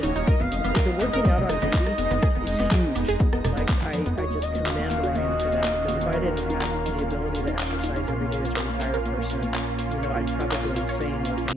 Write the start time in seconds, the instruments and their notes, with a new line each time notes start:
Already playing: supersaw synth D#3 A#3 C#4 F#4, synth texture D#5
0.03 analog synth bass D#1, synth pluck D#4, analog synth lead C#5, open hi-hat, cabasa
0.16 analog synth bass D#1, synth pluck D#4, closed hi-hat, cabasa
0.27 supersaw synth G#3 D#4, synth pluck A#4, analog synth lead D#5, kick, closed hi-hat, cabasa
0.40 analog synth bass F1, synth pluck B3, analog synth lead F5, high conga
0.52 analog synth bass F1, open hi-hat, cabasa
0.64 analog synth bass F1, synth pluck B3, closed hi-hat, cabasa, high woodblock
0.76 synth pluck A#4, kick, clap, closed hi-hat, cabasa
0.89 synth pluck B3
1.00 analog synth bass F1, synth pluck B3, analog synth lead D#5, clap, open hi-hat, cabasa, high woodblock
1.13 analog synth bass F1, synth pluck A#4, closed hi-hat, cabasa
1.25 synth pluck B3, kick, closed hi-hat, cabasa
1.38 analog synth bass F1, synth pluck B3, low conga
1.49 analog synth bass F1, cross-stick, open hi-hat, cabasa
1.62 analog synth bass F1, synth pluck B3, closed hi-hat, high conga, cabasa, high woodblock
1.74 synth pluck B3, kick, clap, closed hi-hat, cabasa
1.86 cross-stick
1.98 analog synth bass F1, synth pluck B3, open hi-hat, cabasa
2.11 analog synth bass F1, synth pluck B3, closed hi-hat, high conga, cabasa
2.23 synth pluck G#4, kick, cross-stick, closed hi-hat, cabasa
2.35 analog synth bass F1, synth pluck B3, high conga
2.47 analog synth bass F1, open hi-hat, cabasa
2.59 analog synth bass F1, synth pluck B3, closed hi-hat, cabasa, high woodblock
2.71 synth pluck G#4, kick, clap, closed hi-hat, cabasa
2.84 synth pluck B3
2.95 analog synth bass F1, synth pluck B3, open hi-hat, cabasa, high woodblock
3.08 analog synth bass F1, synth pluck G#4, closed hi-hat, cabasa
3.20 synth pluck B3, kick, closed hi-hat, cabasa
3.33 analog synth bass F1, synth pluck B3, cross-stick
3.44 analog synth bass F1, cross-stick, open hi-hat, low conga, cabasa, high woodblock
3.57 analog synth bass F1, synth pluck B3, closed hi-hat, cabasa
3.69 synth pluck B3, kick, clap, closed hi-hat, cabasa
3.81 clap, high conga
3.93 analog synth bass F2, synth pluck B3, open hi-hat, cabasa
4.06 analog synth bass F1, synth pluck B3, closed hi-hat, cabasa
4.18 analog synth bass D#1, supersaw synth D#3 A#3 C#4 F4 F#4, synth pluck F#4, analog synth lead C#5, synth texture F5, closed hi-hat, cabasa
4.30 synth pluck A#3
4.42 analog synth lead D#5, open hi-hat, cabasa
4.55 synth pluck A#3, closed hi-hat, cabasa
4.66 synth pluck F#4, analog synth lead F5, clap, closed hi-hat, cabasa
4.79 synth pluck A#3
4.91 synth pluck A#3, clap, open hi-hat, cabasa
5.03 synth pluck F#4, closed hi-hat, cabasa
5.15 synth pluck A#3, analog synth lead D#5, closed hi-hat, cabasa
5.28 synth pluck A#3
5.40 open hi-hat, cabasa
5.52 synth pluck A#3, closed hi-hat, cabasa
5.64 synth pluck A#3, clap, closed hi-hat, cabasa
5.88 synth pluck A#3, open hi-hat, cabasa
6.01 synth pluck A#3, closed hi-hat, cabasa
6.13 synth pluck A#4, analog synth lead A#4, closed hi-hat, cabasa
6.25 synth pluck D#4
6.37 open hi-hat, cabasa
6.50 synth pluck D#4, closed hi-hat, cabasa
6.61 synth pluck A#4, clap, closed hi-hat, cabasa
6.74 synth pluck D#4
6.86 synth pluck D#4, open hi-hat, cabasa
6.99 synth pluck A#4, closed hi-hat, cabasa
7.10 synth pluck D#4, closed hi-hat, cabasa
7.23 synth pluck D#4
7.35 open hi-hat, cabasa
7.47 synth pluck D#4, closed hi-hat, cabasa
7.59 synth pluck D#4, clap, closed hi-hat, cabasa
7.72 clap
7.83 synth pluck D#4, open hi-hat, cabasa
7.96 synth pluck D#4, closed hi-hat, cabasa
8.08 analog synth bass A#1, synth pluck A#4, closed hi-hat, cabasa
8.21 synth pluck A#3
8.32 open hi-hat, cabasa
8.45 synth pluck A#3, closed hi-hat, cabasa
8.57 synth pluck A#4, clap, closed hi-hat, cabasa
8.69 synth pluck A#3
8.81 synth pluck A#3, clap, open hi-hat, cabasa
8.94 synth pluck A#4, closed hi-hat, cabasa
9.05 synth pluck A#3, closed hi-hat, cabasa
9.18 synth pluck A#3
9.30 open hi-hat, cabasa
9.43 synth pluck A#3, closed hi-hat, cabasa
9.54 synth pluck A#3, clap, closed hi-hat, cabasa
9.79 synth pluck A#3, open hi-hat, cabasa
9.91 synth pluck A#3, closed hi-hat, cabasa
10.03 synth pluck C#5, closed hi-hat, cabasa
10.16 synth pluck F4
10.27 open hi-hat, cabasa
10.40 synth pluck F4, closed hi-hat, cabasa
10.52 synth pluck C#5, clap, closed hi-hat, cabasa
10.64 synth pluck F4
10.76 synth pluck F4, open hi-hat, cabasa
10.89 synth pluck C#5, closed hi-hat, cabasa
11.01 synth pluck F4, closed hi-hat, cabasa
11.13 synth pluck F4
11.25 open hi-hat, cabasa
11.38 synth pluck F4, closed hi-hat, cabasa
11.49 synth pluck F4, clap, closed hi-hat, cabasa